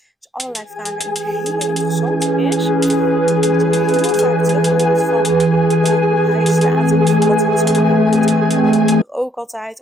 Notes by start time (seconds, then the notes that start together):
0.40 E3 G#4 G#5, closed hi-hat
0.55 closed hi-hat
0.85 closed hi-hat
1.01 C#4, closed hi-hat
1.16 closed hi-hat
1.45 B4, closed hi-hat
1.61 closed hi-hat
1.66 G#4
1.76 closed hi-hat
2.22 closed hi-hat
2.52 closed hi-hat
2.82 closed hi-hat
2.90 closed hi-hat
3.28 closed hi-hat
3.43 closed hi-hat
3.73 closed hi-hat
3.89 closed hi-hat
3.94 closed hi-hat
3.99 closed hi-hat
4.04 closed hi-hat
4.09 closed hi-hat
4.14 closed hi-hat
4.19 closed hi-hat
4.49 closed hi-hat
4.64 closed hi-hat
4.79 closed hi-hat
5.25 closed hi-hat
5.40 closed hi-hat
5.58 C4
5.70 closed hi-hat
5.86 closed hi-hat
6.17 A3
6.46 closed hi-hat
6.61 closed hi-hat
7.07 closed hi-hat
7.22 closed hi-hat
7.67 closed hi-hat
7.75 closed hi-hat
8.13 closed hi-hat
8.28 closed hi-hat
8.51 closed hi-hat
8.73 closed hi-hat
8.88 closed hi-hat